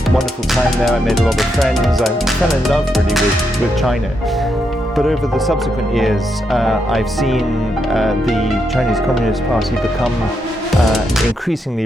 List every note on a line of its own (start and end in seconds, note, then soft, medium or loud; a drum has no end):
0.06 0.19 D#1 loud
0.06 0.24 C4 medium
0.06 0.24 F4 medium
0.06 0.24 G4 medium
0.06 0.24 D#5 loud
0.06 kick loud
0.21 cross-stick soft
0.21 closed hi-hat medium
0.28 closed hi-hat loud
0.43 0.84 D#1 loud
0.43 closed hi-hat medium
0.51 clap loud
0.65 1.61 C4 medium
0.65 1.61 F4 medium
0.65 1.61 G4 medium
0.65 1.61 G5 loud
0.73 closed hi-hat loud
0.87 1.28 D#1 medium
0.87 closed hi-hat medium
1.10 closed hi-hat soft
1.10 high bongo medium
1.17 1.35 F5 medium
1.17 kick loud
1.17 closed hi-hat loud
1.32 1.50 D#1 loud
1.32 closed hi-hat medium
1.39 1.57 F5 medium
1.39 clap loud
1.54 1.78 C2 medium
1.54 kick medium
1.54 closed hi-hat medium
1.62 2.06 F5 loud
1.62 closed hi-hat loud
1.76 1.83 F1 loud
1.76 1.82 G#3 loud
1.76 1.82 F4 medium
1.76 1.82 G4 medium
1.76 1.82 D#5 loud
1.76 closed hi-hat medium
1.84 1.96 F1 loud
1.84 2.40 G#3 medium
1.84 2.40 F4 medium
1.84 2.40 G4 medium
1.84 2.40 D#5 loud
1.84 kick loud
1.98 cross-stick soft
1.98 closed hi-hat medium
2.06 cross-stick medium
2.06 closed hi-hat loud
2.21 2.62 F1 loud
2.21 closed hi-hat medium
2.28 clap loud
2.43 2.50 G#3 medium
2.43 2.50 F4 medium
2.43 2.50 G4 medium
2.43 2.50 D#5 medium
2.50 cross-stick medium
2.50 closed hi-hat loud
2.65 3.06 F1 loud
2.65 2.71 D#5 medium
2.65 closed hi-hat medium
2.65 high bongo medium
2.73 2.82 D#5 medium
2.87 2.92 D#5 medium
2.87 closed hi-hat soft
2.95 3.60 G#3 loud
2.95 3.60 F4 medium
2.95 3.60 G4 medium
2.95 3.60 D#5 loud
2.95 kick loud
2.95 closed hi-hat loud
3.10 3.17 F1 loud
3.10 closed hi-hat medium
3.17 3.30 F1 medium
3.17 clap loud
3.32 3.62 D#5 medium
3.32 kick medium
3.32 closed hi-hat medium
3.39 3.56 D#1 loud
3.39 closed hi-hat loud
3.54 3.60 C2 loud
3.54 closed hi-hat medium
3.62 5.16 A#1 medium
3.62 3.79 A#3 medium
3.62 3.79 D4 medium
3.62 3.79 G#4 medium
3.62 5.90 A#4 medium
3.62 3.79 C5 medium
3.62 impact medium
3.76 cross-stick soft
3.84 closed hi-hat loud
3.93 5.90 F5 medium
4.09 7.67 C6 medium
4.21 5.16 A#3 medium
4.21 5.16 D4 medium
4.21 5.16 G#4 medium
4.21 5.16 F5 medium
4.21 5.90 D6 medium
4.28 closed hi-hat loud
4.73 closed hi-hat medium
5.17 6.93 G#1 medium
5.17 6.95 G#3 medium
5.17 closed hi-hat loud
5.32 5.38 A#3 medium
5.32 5.38 G4 medium
5.32 5.38 G#4 medium
5.32 5.38 C5 medium
5.38 5.95 A#3 medium
5.38 5.95 G4 medium
5.38 5.95 G#4 medium
5.38 5.95 C5 medium
5.38 7.68 A#5 medium
5.46 7.67 D#5 medium
5.62 cross-stick soft
5.62 closed hi-hat loud
5.99 6.05 A#3 medium
5.99 6.05 G4 medium
5.99 6.05 G#4 medium
5.99 6.05 C5 medium
6.06 closed hi-hat medium
6.50 closed hi-hat medium
6.65 6.94 A#3 medium
6.65 6.94 G4 medium
6.65 6.94 G#4 medium
6.65 6.94 C5 medium
6.95 8.71 D#1 medium
6.95 9.56 D#4 medium
6.95 closed hi-hat loud
7.11 9.30 F5 medium
7.17 7.35 C4 medium
7.17 7.35 F4 medium
7.17 7.35 G4 medium
7.17 7.35 D#5 medium
7.17 riser medium
7.27 9.56 A#4 medium
7.32 cross-stick soft
7.39 closed hi-hat medium
7.76 8.72 C4 medium
7.76 8.72 F4 medium
7.76 8.72 G4 medium
7.76 8.73 G5 medium
7.76 8.72 G5 medium
7.84 closed hi-hat medium
8.28 8.46 F5 medium
8.28 closed hi-hat medium
8.50 8.68 F5 medium
8.73 10.28 F1 medium
8.73 10.28 F4 medium
8.73 9.17 F5 medium
8.73 closed hi-hat loud
8.88 8.93 G#3 medium
8.88 8.93 F4 medium
8.88 8.93 G4 medium
8.88 8.93 D#5 loud
8.95 9.51 G#3 medium
8.95 9.51 F4 medium
8.95 9.51 G4 medium
8.95 9.51 D#5 loud
9.10 10.28 C5 medium
9.10 cross-stick soft
9.17 cross-stick soft
9.17 closed hi-hat medium
9.54 9.61 G#3 medium
9.54 9.61 F4 medium
9.54 9.61 G4 medium
9.54 9.61 D#5 medium
9.62 closed hi-hat medium
9.76 9.82 D#5 medium
9.84 9.93 D#5 medium
9.99 10.03 D#5 medium
10.06 closed hi-hat medium
10.21 10.28 G#3 medium
10.21 10.28 F4 medium
10.21 10.28 G4 medium
10.21 10.28 D#5 loud
10.73 10.85 A#1 loud
10.73 10.91 A#3 medium
10.73 10.91 D4 medium
10.73 10.91 G#4 medium
10.73 11.32 A#4 medium
10.73 10.91 C5 loud
10.73 kick loud
10.73 crash loud
10.73 impact medium
10.87 cross-stick soft
10.87 closed hi-hat medium
10.95 closed hi-hat loud
11.07 11.32 A#1 loud
11.07 11.32 F5 medium
11.07 closed hi-hat medium
11.17 11.32 C6 medium
11.17 clap loud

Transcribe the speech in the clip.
wonderful time there. I made a lot of friends. I fell in love really with, with China. But over the subsequent years, uh, I've seen uh, the Chinese Communist Party become uh, increasingly